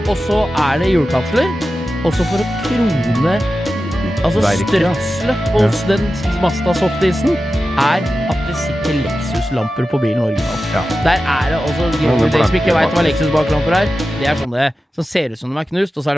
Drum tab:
CC |----------------|x---------------|----------------|----------------|
HH |x-x-x-x-x-x-x-x-|x-x-x-xxx-x-x-x-|x-x-x-x-x-xxx-x-|x-x-x-xxx-x-x-x-|
CP |----------------|----------------|----------------|----------------|
SD |-o--o-------o---|----o-------o---|----o-------o---|----o-------o---|
BD |o-o---o---------|o---------o---o-|o---------o---o-|o---------o---o-|

CC |----------------|x---------------|----------------|
HH |x-x-x-x---------|x-x-x-x-x-x-x-xx|x-x-x-xxx-x-x-xx|
CP |--------x-------|----------------|----------------|
SD |----o-----------|----o-------o---|----o-------o---|
BD |o-------o-------|o----o--o--o----|o----o--o--o----|